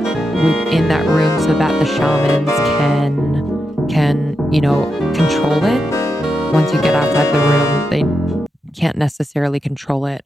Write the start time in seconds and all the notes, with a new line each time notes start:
0.04 G3 C4 D#4 A#4
0.14 A#1 F3 A#3 D4 G#4
0.34 G#3 D4 F4 A#4
0.43 G#3 A#3 D4
0.65 G#3 D4 F4 A#4
0.74 F1 F3 A#3 D4 G#4
1.05 G#3 A#3 D4 F4 G#4 C5
1.36 D#2 G3 C#4 D#4 A#4
1.66 G3 C#4 D#4 A#4
1.86 G#3 C#4 F4 C5
1.97 A#1 A#2 A#3 D#4 G4 C#5
2.26 G3 A#3 C#4 D#4 G4 C#5
2.46 A#3 F4 G#4 D5
2.57 A#1
2.89 G#3 A#3 D4
3.18 F1
3.48 G#3 A#3 D4
3.78 F1 F2
4.07 G#3 A#3 D4
4.39 F1 F2
4.68 G#3 A#3 D4 F4
4.89 F3 A#3 D4 G#4
4.98 D#2 D#3 G3 A#3 C#4 G4
5.18 G3 C#4 D#4 A#4
5.29 G3 C#4 D#4
5.49 G3 C#4 D#4 A#4
5.60 A#1 D#3 A#3 C#4 G4
5.91 G3 A#3 C#4 D#4 G4 C5
6.19 D#2 F#3 C#4 D#4 A#4
6.50 F#3 C#4 D#4 A#4
6.71 G#3 C#4 F4 C5
6.79 A#1 A#3 D#4 F#4 C#5
7.01 A#3 D#4 F#4 C#5
7.10 F#3 C#4 D#4 F#4 C#5
7.14 A#3
7.31 A#3 F4 G#4 D5
7.40 A#1 D3
7.72 G#3 A#3 D4
8.00 F1 F2
8.31 G#3 A#3 D4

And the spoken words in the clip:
within that room so that the shamans can can, you know, control it. Once you get outside the room, they can't necessarily control it.